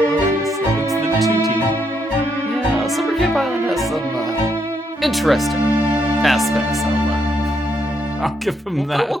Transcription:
0.00 0.65 D4 medium
0.00 0.16 A#4 medium
0.17 0.27 G1 soft
0.17 0.64 G4 medium
0.17 0.27 D5 soft
0.17 0.27 F5 soft
0.17 0.25 A#5 soft
0.64 0.73 A1 medium
0.64 1.13 C#4 medium
0.64 2.12 E4 medium
0.64 0.72 C#5 medium
0.64 0.72 G5 soft
0.64 0.73 A#5 soft
1.11 1.21 A1 soft
1.11 1.62 A3 medium
1.11 1.19 C#5 soft
1.11 1.20 G5 soft
1.11 1.21 A#5 soft
1.61 1.70 A1 medium
1.61 2.62 C#4 medium
1.61 1.69 C#5 soft
1.61 1.69 G5 soft
1.61 1.69 A#5 soft
2.11 2.19 A1 soft
2.11 2.63 D4 medium
2.11 2.19 C#5 soft
2.11 2.19 G5 soft
2.11 2.19 A#5 soft
2.62 2.72 A1 medium
2.62 2.90 C#4 medium
2.62 3.77 E4 medium
2.62 2.71 C#5 soft
2.62 2.70 G5 soft
2.62 2.71 A#5 soft
2.91 3.19 D4 medium
3.18 3.27 A1 soft
3.18 3.47 E4 medium
3.18 3.28 C#5 soft
3.18 3.28 G5 soft
3.18 3.26 A#5 soft
3.48 3.77 F4 medium
3.77 3.86 A1 soft
3.77 4.39 C#4 soft
3.77 4.99 E4 medium
3.77 3.86 C#5 soft
3.77 3.85 G5 soft
3.77 3.85 A#5 soft
4.37 4.46 A1 soft
4.37 4.46 C#5 soft
4.37 4.46 G5 soft
4.37 4.45 A#5 soft
4.97 8.15 D2 soft
4.97 8.14 D4 medium
4.97 8.16 D5 soft
4.97 8.15 F5 soft
4.97 8.13 A5 soft

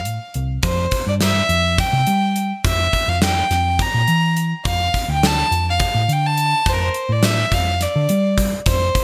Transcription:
0.00 0.36 F5 medium
0.05 0.18 A2 medium
0.05 closed hi-hat medium
0.34 0.57 C2 medium
0.34 closed hi-hat soft
0.63 0.86 F2 medium
0.63 1.04 C5 medium
0.63 kick loud
0.63 closed hi-hat medium
0.91 kick medium
0.91 closed hi-hat medium
1.07 1.40 G2 medium
1.07 1.15 D5 medium
1.21 1.82 E5 medium
1.21 snare medium
1.21 closed hi-hat medium
1.49 1.83 F2 medium
1.49 closed hi-hat medium
1.78 2.44 G5 medium
1.78 kick loud
1.78 closed hi-hat medium
1.93 2.04 C3 medium
2.07 2.52 G3 medium
2.07 closed hi-hat medium
2.36 closed hi-hat medium
2.65 2.87 F2 medium
2.65 3.10 E5 medium
2.65 kick medium
2.65 closed hi-hat medium
2.93 kick medium
2.93 closed hi-hat medium
3.08 3.41 F2 medium
3.08 3.22 F5 medium
3.22 3.83 G5 medium
3.22 snare loud
3.22 closed hi-hat medium
3.51 3.84 F2 medium
3.51 snare soft
3.51 closed hi-hat medium
3.79 4.45 A#5 medium
3.79 kick medium
3.79 closed hi-hat medium
3.94 4.05 A#2 medium
4.08 4.52 E3 medium
4.08 closed hi-hat medium
4.37 closed hi-hat medium
4.65 4.87 F2 medium
4.65 5.05 F5 medium
4.65 kick loud
4.65 closed hi-hat medium
4.94 kick medium
4.94 closed hi-hat medium
5.08 5.42 D2 medium
5.08 5.28 G5 medium
5.23 5.67 A5 medium
5.23 snare loud
5.23 closed hi-hat medium
5.51 5.85 F2 medium
5.51 closed hi-hat medium
5.70 6.14 F5 medium
5.80 kick loud
5.80 closed hi-hat medium
5.95 6.05 A2 medium
6.08 6.53 D3 medium
6.08 closed hi-hat medium
6.13 6.28 G5 medium
6.27 6.71 A5 medium
6.37 closed hi-hat medium
6.66 6.88 F2 medium
6.66 6.74 C5 medium
6.66 kick loud
6.66 closed hi-hat medium
6.72 6.85 A#4 medium
6.83 7.14 C5 medium
6.94 closed hi-hat medium
7.09 7.42 A2 medium
7.09 7.26 D5 medium
7.23 7.55 E5 medium
7.23 snare loud
7.23 closed hi-hat medium
7.52 7.85 F2 medium
7.52 7.84 F5 medium
7.52 kick medium
7.52 closed hi-hat medium
7.81 8.46 D5 medium
7.81 snare soft
7.81 closed hi-hat medium
7.96 8.06 D3 medium
8.09 8.54 G3 medium
8.09 closed hi-hat medium
8.38 kick medium
8.38 closed hi-hat medium
8.66 8.88 F2 medium
8.66 9.03 C5 medium
8.66 kick medium
8.66 closed hi-hat medium
8.95 kick medium
8.95 closed hi-hat medium

